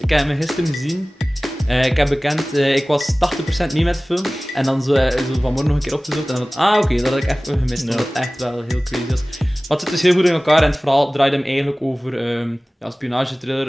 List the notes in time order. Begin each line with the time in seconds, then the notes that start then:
0.04 kick
0.18 shaker
0.42 shaker
0.50 snare
0.66 shaker
0.74 claves
0.89 shaker
1.21 kick, claves
1.36 shaker
1.44 snare
1.60 kick, shaker
1.83 shaker
1.91 kick
2.07 shaker
2.30 shaker
2.39 snare
2.55 shaker
2.77 shaker
3.01 claves
3.09 kick
3.24 shaker
3.32 snare
3.47 kick, claves, shaker
3.70 shaker
3.79 kick
3.94 shaker
4.17 shaker
4.26 snare
4.41 shaker
4.49 claves
4.64 shaker
4.96 kick, claves
5.11 shaker
5.18 snare
5.34 kick, shaker
5.58 shaker
5.66 kick
5.81 shaker
5.89 cabasa
6.05 shaker
6.12 snare
6.28 shaker
6.36 cabasa
6.52 shaker
6.75 claves
6.83 kick, cabasa
6.99 shaker
7.06 snare
7.22 kick, claves, shaker
7.30 cabasa
7.45 shaker
7.54 kick
7.68 shaker
7.76 cabasa
7.92 shaker
7.99 snare
8.15 shaker
8.23 cabasa, claves
8.39 shaker
8.71 kick, cabasa, claves
8.86 shaker
8.94 snare
9.10 kick, shaker
9.17 cabasa
9.33 shaker
9.41 kick
9.56 shaker
9.64 cabasa
9.79 shaker
9.87 snare
10.03 shaker
10.11 cabasa
10.26 shaker
10.50 claves
10.58 kick, cabasa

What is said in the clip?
Ik heb hem gisteren gezien. Eh, ik heb bekend, eh, ik was 80% mee met de film. En dan zo, eh, zo vanmorgen nog een keer opgezocht. En dan van, ah, oké, dat had ik even gemist. Ja. Omdat het echt wel heel crazy was. Maar het zit dus heel goed in elkaar. En het verhaal draait hem eigenlijk over ehm ja, spionagetriller.